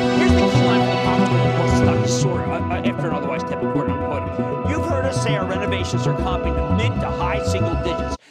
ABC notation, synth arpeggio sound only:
X:1
M:4/4
L:1/16
Q:1/4=117
K:Bm
V:1 name="Synth arpeggio sound" clef=bass
B,, B,, E,, G, B,, B,, B,, B,, E,, G, B,, E,, E, E,, G,, A,, | B,, D, F,, F,, F,, F,, B,, D, F,, F,, F,, F,, B,, D, F,, F,, | F,, F,, B,, D, F,, F,, F,, F,, B,, D, F,, F,, F,, F,, B,, D, | C,, C,, C,, C,, F,, A,, C,, C,, C,, C,, F,, A,, C,, C,, C,, C,, |]